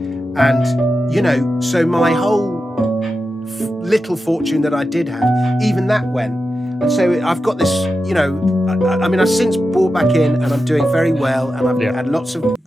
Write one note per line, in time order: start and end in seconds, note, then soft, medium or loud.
0.00 0.36 F#2 soft
0.00 0.43 F#3 soft
0.00 0.36 C#4 soft
0.00 0.36 F#4 soft
0.00 0.43 A4 soft
0.00 0.43 B4 medium
0.39 2.74 B2 soft
0.39 0.79 E5 medium
0.78 1.98 D5 medium
1.19 1.96 B3 soft
1.97 2.74 B3 soft
1.97 2.75 D4 soft
1.97 2.78 B4 medium
1.97 2.74 F#5 soft
1.97 2.76 B5 soft
2.04 2.77 D6 soft
2.78 5.17 A2 soft
2.78 4.40 C#5 medium
3.60 4.89 A3 soft
4.40 5.18 C#4 soft
4.40 5.18 E4 soft
5.22 7.58 B2 soft
5.22 6.82 F#5 medium
6.02 6.80 B3 soft
6.81 7.58 B3 soft
6.81 7.58 D4 soft
6.81 7.61 D5 medium
7.61 9.97 F#2 soft
7.61 8.80 C#5 medium
8.42 9.69 F#3 soft
8.81 9.20 B4 medium
9.20 9.97 A3 soft
9.20 9.97 C#4 soft
9.20 10.01 A4 medium
10.01 12.40 B2 medium
10.01 10.81 D5 medium
10.80 11.60 B3 soft
10.80 11.61 C#5 medium
11.61 12.40 B3 soft
11.61 12.41 B4 medium
12.43 12.55 A2 soft
12.43 12.55 B4 medium